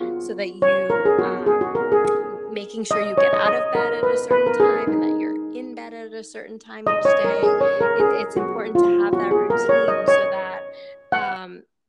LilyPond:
\new Staff \with { instrumentName = "Steel pan" } { \time 4/4 \key fis \major \tempo 4 = 106 r4 cis''8 ais'16 gis'16 fis'8 gis'16 fis'16 ais'16 gis'16 gis'8 | r4 dis''8 cis''16 dis''16 dis''8 ais'8 b'8 b'16 ais'16 | gis'8 dis'4 r2 r8 | \tuplet 3/2 { dis''8 cis''8 ais'8 gis'8 cis''8 ais'8 gis'4 fis'8~ fis'8 eis'4 } |
\tuplet 3/2 { fis'8 gis'8 ais'8 cis''8 dis''8 cis''8~ } cis''8. r8. fis''8 | }